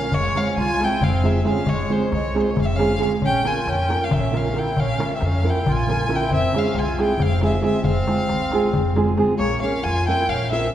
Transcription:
Already playing: C#4 F5
0.12 F1 G#3 C#5, darbuka dum
0.35 G#3 C4 C#4 F4 G#4 F5, darbuka tek
0.57 C2 F4 G#5, darbuka tek
0.69 darbuka tek
0.80 G#3 C4 E4 F4 G#4 G5, darbuka tek
0.92 darbuka tek
1.01 F1 C4 F5, darbuka dum
1.23 G#3 C4 F4 G#4 E5, darbuka tek
1.28 C4
1.44 G#3 C4 F4 G#4 F5, darbuka tek
1.49 C#4
1.56 darbuka tek
1.66 F1 C#5, darbuka dum
1.70 G#3
1.78 darbuka tek
1.89 G#3 C4 F4 G#4 C5
1.95 G#3
2.02 darbuka tek
2.12 C2 G#3 C#5, darbuka tek
2.35 G#3 C4 F4 G#4, darbuka tek
2.40 G#3 C5 C#5
2.47 A#3 C#5, darbuka tek
2.57 F1 C4, darbuka dum
2.61 C4 F5
2.65 E5, darbuka tek
2.75 G#3 C#4 F5
2.79 C4 F4 G#4, darbuka tek
2.90 darbuka tek
2.99 G#3 C4 C#4 F4 G#4, darbuka tek
3.03 F5
3.11 darbuka tek
3.21 A#1 C#4, darbuka dum
3.26 G5
3.44 A#3 C#4 F4 A#4 G#5, darbuka tek
3.66 F2 C#4 G5, darbuka tek
3.78 darbuka tek
3.88 A#3 C#4 F4 A#4, darbuka tek
4.01 C#4 F5, darbuka tek
4.11 A#1 C#4 E5, darbuka dum
4.31 A#3 C#4 F4 A#4, darbuka tek
4.36 C#4 F5
4.53 A#3 C#4 F4 A#4, darbuka tek
4.59 E4 G5
4.67 darbuka tek
4.76 A#1 C#4 F5, darbuka dum
4.98 A#3 C#4 F4 A#4, darbuka tek
5.14 C4 E5
5.21 F2, darbuka tek
5.25 C#4 F5
5.33 darbuka tek
5.42 A#3 C#4 F4 A#4
5.47 E4 G5
5.55 darbuka tek
5.66 A#1 F4, darbuka dum
5.72 G#5
5.88 A#3 C#4 F4 A#4, darbuka tek
6.08 A#3 C#4 E4 F4 A#4, darbuka tek
6.16 G5
6.21 darbuka tek
6.30 F1 C4, darbuka dum
6.35 E5
6.53 G#3 C4 C#4 F4 G#4, darbuka tek
6.58 F5
6.74 C2 F4, darbuka tek
6.79 G#5
6.87 darbuka tek
6.99 G#3 C4 E4 F4 G#4 G5, darbuka tek
7.09 darbuka tek
7.18 F1, darbuka dum
7.22 C4 F5
7.41 G#3 C4 F4 G#4, darbuka tek
7.46 E5
7.61 G#3 C4 F4 G#4, darbuka tek
7.66 E5
7.75 darbuka tek
7.83 F1 C4 F5, darbuka dum
7.96 darbuka tek
8.07 G#3 C4 F4 G#4, darbuka tek
8.19 darbuka tek
8.29 C2, darbuka tek
8.52 G#3 C4 F4 G#4, darbuka tek
8.63 darbuka tek
8.73 F1, darbuka dum
8.86 darbuka tek
8.96 G#3 C4 F4 G#4, darbuka tek
9.17 G#3 C4 F4 G#4, darbuka tek
9.29 darbuka tek
9.38 A#1 A#3 C#5
9.61 A#3 C#4 F4 A#4 F5
9.82 F2 F4 G#5
10.06 A#3 C#4 E4 F4 A#4 G5
10.28 A#1 C#4 F5
10.50 A#3 C4 C#4 F4 A#4 E5

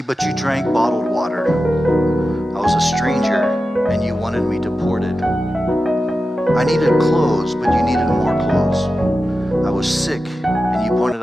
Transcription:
0.19 B0 B1 F#5
0.52 E5
0.65 F#3 B3 D#4
0.84 D#5
1.06 D#5
1.38 C#5
1.45 D#1 D#2 B4
1.65 A#4
1.85 F#3 B3 D#4 B4
2.64 E1 E2 G#5
2.93 F#5
3.06 G#3 B3 C#4
3.23 E5
3.34 D#5
3.43 C#5
3.75 B4
3.85 F#1 F#2 D#5
4.34 F#3 B3 D#4
4.82 F#1 F#2 F#3 A#3 C#4
5.22 B0 B1 F#5
5.55 E5
5.67 F#3 B3 D#4
5.86 D#5
6.09 D#5
6.38 C#5
6.47 D#1 D#2 B4
6.67 A#4
6.86 F#3 B3 D#4 B4
7.65 E1 E2 E3 B3 C#4 G#5
7.95 F#5
8.08 F#1 F#2 D#3 B3 F#4
8.27 E5
8.49 F#1 F#2 C#3 A#3 F#4 D#5
8.72 C#5
8.98 B0 B1 C#5
9.51 D#3 B3 F#4 B4
10.44 B1 F#5
10.55 G#5
10.65 F#5
10.75 E5
10.89 F#3 B3 F#4
11.08 D#5

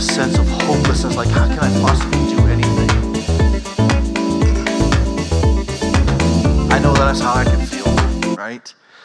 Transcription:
0.08 F3 A3 C4 E4, finger snap, open hi-hat, cabasa
0.23 high conga, cabasa
0.34 D4, kick, cabasa
0.48 C4, cabasa
0.59 F3 A3 C4 E4 A4, finger snap, open hi-hat, cabasa
0.73 D2 D4, low conga, cabasa
0.85 D2, kick, clap, cabasa
0.98 F3 A3 C4 E4, cabasa
1.11 A1 D4, open hi-hat, high conga, cabasa
1.25 A1, cabasa
1.35 F3 A3 C4 E4 D5, kick, cabasa
1.50 C4
1.62 G2 C4, open hi-hat, low conga, cabasa
1.74 F3 A3 C4 E4 D5, cabasa
1.87 D2 G4, kick, clap, cabasa
2.01 clap, cabasa
2.12 D2 G3 A3 C#4 E4, finger snap, open hi-hat, cabasa
2.27 cabasa
2.38 A1 A3, kick, cabasa
2.52 G3
2.63 G3 A3 C#4 E4, finger snap, open hi-hat, high conga, cabasa
2.77 A1 A3, low conga, cabasa
2.89 A1, kick, clap, cabasa
3.02 G3 A3 C#4 E4, cabasa
3.14 A3, open hi-hat, high conga, cabasa
3.28 E2, cabasa
3.39 G3 A3 C#4 E4 A4, kick, cabasa
3.53 G3
3.65 G3, open hi-hat, cabasa
3.78 A2 G3 A3 C#4 E4 A4, cabasa
3.90 C#4, kick, clap, cabasa
4.05 cabasa
4.15 G3 A3 C#4 E4, finger snap, open hi-hat, cabasa
4.30 high conga, cabasa
4.42 A3, kick, cabasa
4.55 G3, cabasa
4.66 G3 A3 C#4 E4, finger snap, open hi-hat, cabasa
4.80 A1 A3, low conga, cabasa
4.92 A1, kick, clap, cabasa
5.05 G3 A3 C#4 E4, cabasa
5.18 E2 A3, open hi-hat, high conga, cabasa
5.31 E2, cabasa
5.43 G3 A3 C#4 E4 A4, kick, cabasa
5.57 G3
5.68 G3, open hi-hat, low conga, cabasa
5.81 E1 G3 A3 C#4 E4 A4, cabasa
5.94 E1 C#4, kick, clap, cabasa
6.07 C#2, clap, cabasa
6.19 E2 F3 A3 C4 E4, finger snap, open hi-hat, cabasa
6.34 cabasa
6.44 D2 D4, kick, cabasa
6.58 C4
6.70 F3 A3 C4 E4 A4, finger snap, open hi-hat, high conga, cabasa
6.83 D2 D4, low conga, cabasa
6.95 D2, kick, clap, cabasa
7.08 F3 A3 C4 E4, cabasa
7.21 D4, open hi-hat, high conga, cabasa
7.35 A1, cabasa
7.46 F3 A3 C4 E4 D5, kick, cabasa
7.60 C4
7.71 C4, open hi-hat, cabasa
7.85 D1 F3 A3 C4 E4 D5, cabasa
7.96 G4, kick, clap, cabasa
8.11 cabasa
8.22 F3 A3 C4 E4, finger snap, open hi-hat, cabasa

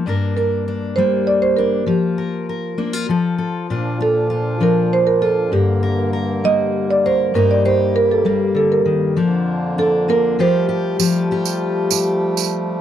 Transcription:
0.06 G2 A#3 D4 A#4
0.37 D4 A#4
0.68 D4
0.96 G3 A#3 C5
1.27 D5
1.42 C5
1.57 D4 A#4
1.86 F3 F4 G4
2.18 A#4
2.49 A#4
2.78 A#3 D4
2.93 F4
3.09 F3 F4 A4
3.38 A4
3.70 A#2 F3 D4 F4
4.01 F4 A4
4.30 F4
4.60 F3 D4 A#4
4.93 C5
5.07 A#4
5.22 F4 A4
5.51 G2 D3 A#3 G4
5.83 A#4
6.13 A#4
6.44 G3 A#3 D#5
6.91 D5
7.06 A#4 C5
7.34 G2 G3 A#3 D#4 G4 A#4
7.51 D5
7.65 G4 C5
7.96 A#4
8.12 A4
8.25 G3 A#3 G4
8.55 D3 A4
8.72 A#4
8.85 D#3
9.17 F2 D3 F3 A#3 D4
9.78 D4 A4
10.08 A#3 D4 A#4
10.39 F3 G3 A3 F4 G4 C5
10.69 G4
10.99 F3 G3 A3 F4 G4, tambourine
11.31 F4 G4
11.45 tambourine
11.91 G4, tambourine
12.37 tambourine

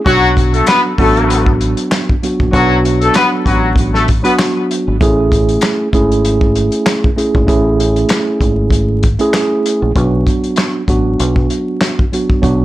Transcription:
0.06 B1 F#3 B3 D4 F#4, kick, closed hi-hat
0.37 kick, closed hi-hat
0.53 A3 A4, closed hi-hat
0.66 B3 B4, finger snap, snare, clap, closed hi-hat
0.98 A1 F#3 A3 B3 D4 F#4 A4, kick, open hi-hat
1.17 closed hi-hat
1.30 closed hi-hat
1.46 kick
1.61 closed hi-hat
1.77 closed hi-hat
1.91 finger snap, snare, clap, closed hi-hat
2.09 kick
2.23 F#3 B3 D4 F#4, closed hi-hat
2.40 A#1, kick
2.52 B1 F#3 B3 D4 F#4, kick, closed hi-hat
2.85 closed hi-hat
3.01 A3 A4, closed hi-hat
3.14 B3 B4, finger snap, snare, clap, closed hi-hat
3.46 A1 F#3 F#4, kick, closed hi-hat
3.76 kick, closed hi-hat
3.94 A3 A4, snare
4.08 kick, closed hi-hat
4.23 F#3 B3 D4 F#4 B4, closed hi-hat
4.39 finger snap, snare, clap, closed hi-hat
4.71 closed hi-hat
4.88 G#1
5.00 A1 A3 C#4 E4 G#4, kick, closed hi-hat
5.32 kick, closed hi-hat
5.49 closed hi-hat
5.61 finger snap, snare, clap, closed hi-hat
5.93 G#1 A3 C#4 E4 G#4, kick, closed hi-hat
6.12 closed hi-hat
6.25 closed hi-hat
6.41 kick
6.55 closed hi-hat
6.72 closed hi-hat
6.86 finger snap, snare, clap, closed hi-hat
7.04 kick
7.16 A3 C#4 E4 G#4, closed hi-hat
7.35 G#1, kick
7.47 A1 A3 C#4 E4 G#4, kick, closed hi-hat
7.80 closed hi-hat
7.96 closed hi-hat
8.09 finger snap, snare, clap, closed hi-hat
8.41 G#1, kick, closed hi-hat
8.70 kick, closed hi-hat
9.03 kick, closed hi-hat
9.19 A3 C#4 E4 G#4, closed hi-hat
9.34 finger snap, snare, clap, closed hi-hat
9.66 closed hi-hat
9.82 A#1
9.95 B1 F#3 B3 D4 F#4, kick, closed hi-hat
10.27 kick, closed hi-hat
10.44 closed hi-hat
10.56 snare, clap, closed hi-hat
10.88 A1 F#3 B3 D4 F#4, kick, closed hi-hat
11.20 B1, closed hi-hat
11.36 kick
11.50 closed hi-hat
11.81 snare, clap, closed hi-hat
11.99 kick
12.12 F#3 B3 D4 F#4, closed hi-hat
12.30 kick
12.42 B1 F#3 B3 D4 F#4, kick, closed hi-hat

